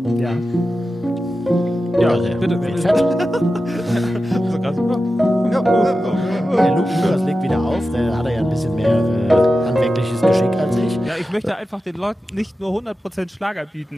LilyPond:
<<
  \new Staff \with { instrumentName = "Felt piano" } { \time 4/4 \key bes \minor \tempo 4 = 66 << { r4. c''8 des''4 ees''4 | r4. ees''8 f''4 ges''4 | r4. des''8 ees''8 c''8 des''4 | } \\ { r2 <f' bes'>4 bes'4 | r2 <bes' des''>4 <bes' des''>4 | r2 <ges' bes'>4 <ges' bes'>4 | } >> }
  \new Staff \with { instrumentName = "Felt piano" } { \clef bass \time 4/4 \key bes \minor bes,8 f8 des'8 f8 bes,8 f8 des'8 f8 | bes,8 ges8 bes8 ges8 ges'8 ges8 des'8 ges8 | ees,8 bes,8 ees8 bes,8 bes8 bes,8 ges8 bes,8 | }
>>